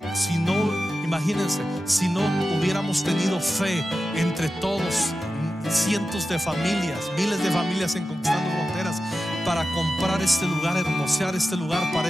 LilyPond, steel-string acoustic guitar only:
\new Staff \with { instrumentName = "Steel-string acoustic guitar" } { \time 4/4 \key d \major \tempo 4 = 139 << { r4 <d g b g'>8 <b g'>8 r4 <d g b g'>4 | r4 <d g b g'>8 <b g'>8 r4 <d g b g'>8 <b g'>8 | r4 <e a cis' e'>8 <cis' e'>8 r4 <e a cis' e'>8 <cis' e'>8 | r4 <e a cis' e'>8 <cis' e'>8 r4 <e a cis' e'>8 <cis' e'>8 |
r4 <d a d' fis'>4 r4 <d a d' fis'>4 | r4 <e a cis' e'>8 <cis' e'>8 r4 <e a cis' e'>8 <cis' e'>8 | r4 <d a d' fis'>4 r4 <d a d' fis'>8 <d' fis'>8 | } \\ { g,2 d2 | g,2 d2 | a,2 e,2 | a,2 e,2 |
d2 a,2 | a,2 e,2 | d2 a,2 | } >> }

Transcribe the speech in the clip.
si no, imagínense, si no hubiéramos tenido fe entre todos, mm, cientos de familias, miles de familias en Conquistando Fronteras, para comprar este lugar, hermosear este lugar para